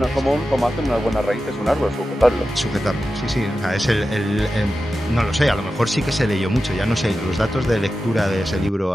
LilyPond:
<<
  \new Staff \with { instrumentName = "Overdriven electric guitar" } { \time 4/4 \key des \major \tempo 4 = 110 <des aes des' f' aes'>1 | <des aes des' f' aes'>1 | <aes, ees aes c' ees' aes'>1 | <aes, ees aes c' ees' aes'>1 | }
  \new Staff \with { instrumentName = "Overdriven electric guitar" } { \time 4/4 \key des \major <des aes des' f' aes'>4. <des aes des' f' aes'>4. <des aes des' f' aes'>4 | <des aes des' f' aes'>4. <des aes des' f' aes'>4. <des aes des' f' aes'>4 | <aes, ees aes c' ees' aes'>4. <aes, ees aes c' ees' aes'>4. <aes, ees aes c' ees' aes'>4 | <aes, ees aes c' ees' aes'>4. <aes, ees aes c' ees' aes'>4. <aes, ees aes c' ees' aes'>4 | }
  \new Staff \with { instrumentName = "Fingered electric bass" } { \clef bass \time 4/4 \key des \major des,8 aes,,2 r8 des,8 r8 | des,8 aes,,2 r8 des,8 r8 | aes,,8 ees,2 r8 aes,,8 r8 | aes,,8 ees,2 r8 f,8 ees,8 | }
  \new DrumStaff \with { instrumentName = "Drums" } \drummode { \time 4/4 <hho bd>8 hho8 <hho sn>8 <hho bd>8 <hho bd>8 hho8 <hho sn>8 hho8 | <hho bd>8 hho8 <hho sn>8 <hho bd>8 <hho bd>8 hho8 <hho sn>8 hho8 | <hho bd>8 hho8 <hho sn>8 <hho bd>8 <hho bd>8 hho8 <hho sn>8 hho8 | <hho bd>8 hho8 <hho sn>8 <hho bd>8 <hho bd>8 hho8 <hho sn>8 hho8 | }
>>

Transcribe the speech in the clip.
una- es- como, un- como hacen unas buenas raíces un árbol, sujetarlo. Sujetarlo, sí, sí. O sea, es el, el- em, no lo sé, a lo mejor sí que se leyó mucho, ya no sé, los datos de lectura de ese libro